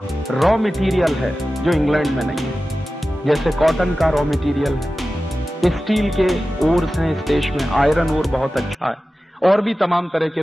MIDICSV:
0, 0, Header, 1, 6, 480
1, 0, Start_track
1, 0, Key_signature, 1, "minor"
1, 0, Tempo, 652174
1, 308, Time_signature, 4, 2, 24, 8
1, 6437, End_track
2, 0, Start_track
2, 0, Title_t, "Soft synth lead"
2, 0, Program_c, 0, 80
2, 0, Note_on_c, 0, 71, 111
2, 70, Note_on_c, 0, 69, 97
2, 81, Note_off_c, 0, 71, 0
2, 309, Note_on_c, 0, 67, 101
2, 320, Note_off_c, 0, 69, 0
2, 789, Note_on_c, 0, 72, 111
2, 800, Note_off_c, 0, 67, 0
2, 1749, Note_off_c, 0, 72, 0
2, 2230, Note_on_c, 0, 67, 93
2, 2470, Note_on_c, 0, 69, 98
2, 2481, Note_off_c, 0, 67, 0
2, 2947, Note_on_c, 0, 67, 98
2, 2958, Note_off_c, 0, 69, 0
2, 3423, Note_off_c, 0, 67, 0
2, 3427, Note_on_c, 0, 67, 93
2, 3668, Note_on_c, 0, 71, 109
2, 3679, Note_off_c, 0, 67, 0
2, 4147, Note_on_c, 0, 74, 117
2, 4158, Note_off_c, 0, 71, 0
2, 5108, Note_off_c, 0, 74, 0
2, 6437, End_track
3, 0, Start_track
3, 0, Title_t, "Analog polysynth"
3, 0, Program_c, 1, 90
3, 309, Note_on_c, 1, 60, 78
3, 309, Note_on_c, 1, 64, 72
3, 309, Note_on_c, 1, 67, 88
3, 429, Note_off_c, 1, 60, 0
3, 429, Note_off_c, 1, 64, 0
3, 429, Note_off_c, 1, 67, 0
3, 669, Note_on_c, 1, 60, 97
3, 669, Note_on_c, 1, 64, 89
3, 669, Note_on_c, 1, 67, 105
3, 789, Note_off_c, 1, 60, 0
3, 789, Note_off_c, 1, 64, 0
3, 789, Note_off_c, 1, 67, 0
3, 1028, Note_on_c, 1, 60, 86
3, 1028, Note_on_c, 1, 64, 80
3, 1028, Note_on_c, 1, 67, 93
3, 1359, Note_off_c, 1, 60, 0
3, 1360, Note_off_c, 1, 64, 0
3, 1360, Note_off_c, 1, 67, 0
3, 1387, Note_on_c, 1, 64, 82
3, 1388, Note_on_c, 1, 60, 91
3, 1388, Note_on_c, 1, 67, 98
3, 1719, Note_off_c, 1, 60, 0
3, 1719, Note_off_c, 1, 64, 0
3, 1719, Note_off_c, 1, 67, 0
3, 1749, Note_on_c, 1, 60, 84
3, 1749, Note_on_c, 1, 64, 77
3, 1749, Note_on_c, 1, 67, 91
3, 1869, Note_off_c, 1, 60, 0
3, 1869, Note_off_c, 1, 64, 0
3, 1869, Note_off_c, 1, 67, 0
3, 2229, Note_on_c, 1, 62, 81
3, 2229, Note_on_c, 1, 64, 73
3, 2229, Note_on_c, 1, 67, 86
3, 2349, Note_off_c, 1, 62, 0
3, 2349, Note_off_c, 1, 64, 0
3, 2349, Note_off_c, 1, 67, 0
3, 2588, Note_on_c, 1, 62, 94
3, 2588, Note_on_c, 1, 64, 89
3, 2588, Note_on_c, 1, 67, 108
3, 2709, Note_off_c, 1, 62, 0
3, 2709, Note_off_c, 1, 64, 0
3, 2709, Note_off_c, 1, 67, 0
3, 2948, Note_on_c, 1, 64, 77
3, 2949, Note_on_c, 1, 62, 86
3, 2949, Note_on_c, 1, 67, 93
3, 3280, Note_off_c, 1, 62, 0
3, 3280, Note_off_c, 1, 64, 0
3, 3280, Note_off_c, 1, 67, 0
3, 3308, Note_on_c, 1, 62, 89
3, 3308, Note_on_c, 1, 64, 82
3, 3308, Note_on_c, 1, 67, 99
3, 3639, Note_off_c, 1, 67, 0
3, 3640, Note_off_c, 1, 62, 0
3, 3640, Note_off_c, 1, 64, 0
3, 3669, Note_on_c, 1, 62, 87
3, 3669, Note_on_c, 1, 64, 76
3, 3669, Note_on_c, 1, 67, 94
3, 3789, Note_off_c, 1, 64, 0
3, 3789, Note_off_c, 1, 67, 0
3, 3790, Note_off_c, 1, 62, 0
3, 4148, Note_on_c, 1, 57, 79
3, 4148, Note_on_c, 1, 62, 70
3, 4148, Note_on_c, 1, 66, 87
3, 4269, Note_off_c, 1, 57, 0
3, 4269, Note_off_c, 1, 62, 0
3, 4269, Note_off_c, 1, 66, 0
3, 4508, Note_on_c, 1, 66, 107
3, 4509, Note_on_c, 1, 57, 99
3, 4509, Note_on_c, 1, 62, 91
3, 4629, Note_off_c, 1, 57, 0
3, 4629, Note_off_c, 1, 62, 0
3, 4629, Note_off_c, 1, 66, 0
3, 4870, Note_on_c, 1, 57, 85
3, 4870, Note_on_c, 1, 62, 79
3, 4870, Note_on_c, 1, 66, 93
3, 5200, Note_off_c, 1, 57, 0
3, 5200, Note_off_c, 1, 62, 0
3, 5201, Note_off_c, 1, 66, 0
3, 5228, Note_on_c, 1, 66, 96
3, 5229, Note_on_c, 1, 57, 88
3, 5229, Note_on_c, 1, 62, 84
3, 5325, Note_off_c, 1, 57, 0
3, 5325, Note_off_c, 1, 62, 0
3, 5325, Note_off_c, 1, 66, 0
3, 5349, Note_on_c, 1, 57, 76
3, 5349, Note_on_c, 1, 62, 69
3, 5349, Note_on_c, 1, 66, 80
3, 5542, Note_off_c, 1, 57, 0
3, 5542, Note_off_c, 1, 62, 0
3, 5542, Note_off_c, 1, 66, 0
3, 5708, Note_on_c, 1, 57, 88
3, 5708, Note_on_c, 1, 62, 76
3, 5708, Note_on_c, 1, 71, 92
3, 6039, Note_off_c, 1, 62, 0
3, 6039, Note_off_c, 1, 71, 0
3, 6040, Note_off_c, 1, 57, 0
3, 6068, Note_on_c, 1, 62, 73
3, 6068, Note_on_c, 1, 67, 87
3, 6069, Note_on_c, 1, 59, 80
3, 6189, Note_off_c, 1, 59, 0
3, 6189, Note_off_c, 1, 62, 0
3, 6189, Note_off_c, 1, 67, 0
3, 6437, End_track
4, 0, Start_track
4, 0, Title_t, "Analog synth pad"
4, 0, Program_c, 2, 89
4, 0, Note_on_c, 2, 59, 78
4, 0, Note_on_c, 2, 62, 72
4, 0, Note_on_c, 2, 67, 86
4, 290, Note_off_c, 2, 62, 0
4, 291, Note_off_c, 2, 59, 0
4, 309, Note_on_c, 2, 64, 69
4, 310, Note_on_c, 2, 48, 78
4, 310, Note_on_c, 2, 60, 73
4, 2210, Note_off_c, 2, 48, 0
4, 2210, Note_off_c, 2, 60, 0
4, 2210, Note_off_c, 2, 64, 0
4, 2228, Note_on_c, 2, 52, 77
4, 2229, Note_on_c, 2, 59, 69
4, 2229, Note_on_c, 2, 62, 73
4, 4120, Note_off_c, 2, 67, 0
4, 4129, Note_off_c, 2, 52, 0
4, 4129, Note_off_c, 2, 59, 0
4, 4148, Note_on_c, 2, 57, 81
4, 4148, Note_on_c, 2, 66, 88
4, 6049, Note_off_c, 2, 57, 0
4, 6049, Note_off_c, 2, 66, 0
4, 6066, Note_on_c, 2, 67, 85
4, 6067, Note_on_c, 2, 59, 80
4, 6437, Note_off_c, 2, 59, 0
4, 6437, Note_off_c, 2, 62, 0
4, 6437, Note_off_c, 2, 67, 0
4, 6437, End_track
5, 0, Start_track
5, 0, Title_t, "Analog synth bass"
5, 0, Program_c, 3, 38
5, 68, Note_on_c, 3, 38, 87
5, 167, Note_off_c, 3, 38, 0
5, 308, Note_on_c, 3, 36, 98
5, 407, Note_off_c, 3, 36, 0
5, 548, Note_on_c, 3, 36, 90
5, 746, Note_off_c, 3, 36, 0
5, 788, Note_on_c, 3, 36, 98
5, 986, Note_off_c, 3, 36, 0
5, 1028, Note_on_c, 3, 36, 98
5, 1226, Note_off_c, 3, 36, 0
5, 1268, Note_on_c, 3, 31, 93
5, 1466, Note_off_c, 3, 31, 0
5, 1509, Note_on_c, 3, 36, 80
5, 1707, Note_off_c, 3, 36, 0
5, 1749, Note_on_c, 3, 36, 90
5, 1848, Note_off_c, 3, 36, 0
5, 1870, Note_on_c, 3, 31, 81
5, 1968, Note_off_c, 3, 31, 0
5, 1990, Note_on_c, 3, 31, 86
5, 2088, Note_off_c, 3, 31, 0
5, 2228, Note_on_c, 3, 28, 99
5, 2327, Note_off_c, 3, 28, 0
5, 2469, Note_on_c, 3, 28, 87
5, 2667, Note_off_c, 3, 28, 0
5, 2709, Note_on_c, 3, 28, 102
5, 2907, Note_off_c, 3, 28, 0
5, 2948, Note_on_c, 3, 28, 99
5, 3146, Note_off_c, 3, 28, 0
5, 3187, Note_on_c, 3, 40, 92
5, 3386, Note_off_c, 3, 40, 0
5, 3428, Note_on_c, 3, 28, 80
5, 3626, Note_off_c, 3, 28, 0
5, 3667, Note_on_c, 3, 28, 90
5, 3767, Note_off_c, 3, 28, 0
5, 3788, Note_on_c, 3, 40, 79
5, 3887, Note_off_c, 3, 40, 0
5, 3908, Note_on_c, 3, 35, 86
5, 4007, Note_off_c, 3, 35, 0
5, 4147, Note_on_c, 3, 30, 97
5, 4247, Note_off_c, 3, 30, 0
5, 4389, Note_on_c, 3, 30, 89
5, 4586, Note_off_c, 3, 30, 0
5, 4628, Note_on_c, 3, 30, 99
5, 4826, Note_off_c, 3, 30, 0
5, 4867, Note_on_c, 3, 30, 100
5, 5066, Note_off_c, 3, 30, 0
5, 5108, Note_on_c, 3, 42, 97
5, 5306, Note_off_c, 3, 42, 0
5, 5347, Note_on_c, 3, 30, 82
5, 5546, Note_off_c, 3, 30, 0
5, 5588, Note_on_c, 3, 30, 102
5, 5687, Note_off_c, 3, 30, 0
5, 5707, Note_on_c, 3, 30, 82
5, 5807, Note_off_c, 3, 30, 0
5, 5828, Note_on_c, 3, 30, 81
5, 6026, Note_off_c, 3, 30, 0
5, 6068, Note_on_c, 3, 31, 97
5, 6167, Note_off_c, 3, 31, 0
5, 6309, Note_on_c, 3, 31, 89
5, 6437, Note_off_c, 3, 31, 0
5, 6437, End_track
6, 0, Start_track
6, 0, Title_t, "Drums"
6, 68, Note_on_c, 9, 42, 66
6, 141, Note_off_c, 9, 42, 0
6, 188, Note_on_c, 9, 42, 67
6, 261, Note_off_c, 9, 42, 0
6, 308, Note_on_c, 9, 36, 118
6, 308, Note_on_c, 9, 42, 96
6, 381, Note_off_c, 9, 42, 0
6, 382, Note_off_c, 9, 36, 0
6, 547, Note_on_c, 9, 42, 67
6, 621, Note_off_c, 9, 42, 0
6, 668, Note_on_c, 9, 42, 68
6, 742, Note_off_c, 9, 42, 0
6, 788, Note_on_c, 9, 38, 118
6, 788, Note_on_c, 9, 42, 90
6, 861, Note_off_c, 9, 38, 0
6, 861, Note_off_c, 9, 42, 0
6, 1029, Note_on_c, 9, 42, 66
6, 1102, Note_off_c, 9, 42, 0
6, 1148, Note_on_c, 9, 42, 65
6, 1221, Note_off_c, 9, 42, 0
6, 1268, Note_on_c, 9, 36, 116
6, 1268, Note_on_c, 9, 42, 91
6, 1342, Note_off_c, 9, 36, 0
6, 1342, Note_off_c, 9, 42, 0
6, 1507, Note_on_c, 9, 38, 59
6, 1507, Note_on_c, 9, 42, 64
6, 1581, Note_off_c, 9, 38, 0
6, 1581, Note_off_c, 9, 42, 0
6, 1628, Note_on_c, 9, 42, 66
6, 1702, Note_off_c, 9, 42, 0
6, 1748, Note_on_c, 9, 38, 116
6, 1748, Note_on_c, 9, 42, 96
6, 1822, Note_off_c, 9, 38, 0
6, 1822, Note_off_c, 9, 42, 0
6, 1988, Note_on_c, 9, 42, 66
6, 2061, Note_off_c, 9, 42, 0
6, 2108, Note_on_c, 9, 42, 67
6, 2182, Note_off_c, 9, 42, 0
6, 2227, Note_on_c, 9, 42, 93
6, 2228, Note_on_c, 9, 36, 123
6, 2301, Note_off_c, 9, 42, 0
6, 2302, Note_off_c, 9, 36, 0
6, 2468, Note_on_c, 9, 38, 64
6, 2468, Note_on_c, 9, 42, 66
6, 2541, Note_off_c, 9, 38, 0
6, 2541, Note_off_c, 9, 42, 0
6, 2589, Note_on_c, 9, 42, 65
6, 2663, Note_off_c, 9, 42, 0
6, 2709, Note_on_c, 9, 38, 118
6, 2709, Note_on_c, 9, 42, 90
6, 2782, Note_off_c, 9, 38, 0
6, 2782, Note_off_c, 9, 42, 0
6, 2948, Note_on_c, 9, 36, 103
6, 2949, Note_on_c, 9, 42, 63
6, 3022, Note_off_c, 9, 36, 0
6, 3023, Note_off_c, 9, 42, 0
6, 3069, Note_on_c, 9, 42, 62
6, 3143, Note_off_c, 9, 42, 0
6, 3188, Note_on_c, 9, 36, 118
6, 3190, Note_on_c, 9, 42, 89
6, 3261, Note_off_c, 9, 36, 0
6, 3263, Note_off_c, 9, 42, 0
6, 3428, Note_on_c, 9, 36, 60
6, 3429, Note_on_c, 9, 42, 66
6, 3501, Note_off_c, 9, 36, 0
6, 3503, Note_off_c, 9, 42, 0
6, 3549, Note_on_c, 9, 42, 66
6, 3622, Note_off_c, 9, 42, 0
6, 3668, Note_on_c, 9, 38, 123
6, 3668, Note_on_c, 9, 42, 90
6, 3742, Note_off_c, 9, 38, 0
6, 3742, Note_off_c, 9, 42, 0
6, 3909, Note_on_c, 9, 42, 65
6, 3982, Note_off_c, 9, 42, 0
6, 4029, Note_on_c, 9, 42, 67
6, 4103, Note_off_c, 9, 42, 0
6, 4147, Note_on_c, 9, 36, 119
6, 4148, Note_on_c, 9, 42, 88
6, 4221, Note_off_c, 9, 36, 0
6, 4222, Note_off_c, 9, 42, 0
6, 4388, Note_on_c, 9, 42, 67
6, 4462, Note_off_c, 9, 42, 0
6, 4508, Note_on_c, 9, 42, 63
6, 4582, Note_off_c, 9, 42, 0
6, 4628, Note_on_c, 9, 38, 116
6, 4628, Note_on_c, 9, 42, 83
6, 4702, Note_off_c, 9, 38, 0
6, 4702, Note_off_c, 9, 42, 0
6, 4868, Note_on_c, 9, 42, 61
6, 4942, Note_off_c, 9, 42, 0
6, 4988, Note_on_c, 9, 42, 60
6, 5062, Note_off_c, 9, 42, 0
6, 5108, Note_on_c, 9, 36, 118
6, 5108, Note_on_c, 9, 42, 85
6, 5181, Note_off_c, 9, 36, 0
6, 5182, Note_off_c, 9, 42, 0
6, 5348, Note_on_c, 9, 38, 60
6, 5348, Note_on_c, 9, 42, 61
6, 5422, Note_off_c, 9, 38, 0
6, 5422, Note_off_c, 9, 42, 0
6, 5468, Note_on_c, 9, 42, 63
6, 5542, Note_off_c, 9, 42, 0
6, 5589, Note_on_c, 9, 38, 116
6, 5589, Note_on_c, 9, 42, 90
6, 5662, Note_off_c, 9, 38, 0
6, 5662, Note_off_c, 9, 42, 0
6, 5829, Note_on_c, 9, 42, 63
6, 5902, Note_off_c, 9, 42, 0
6, 5948, Note_on_c, 9, 42, 64
6, 6022, Note_off_c, 9, 42, 0
6, 6068, Note_on_c, 9, 36, 116
6, 6068, Note_on_c, 9, 42, 86
6, 6141, Note_off_c, 9, 36, 0
6, 6141, Note_off_c, 9, 42, 0
6, 6308, Note_on_c, 9, 38, 61
6, 6308, Note_on_c, 9, 42, 64
6, 6381, Note_off_c, 9, 38, 0
6, 6381, Note_off_c, 9, 42, 0
6, 6437, End_track
0, 0, End_of_file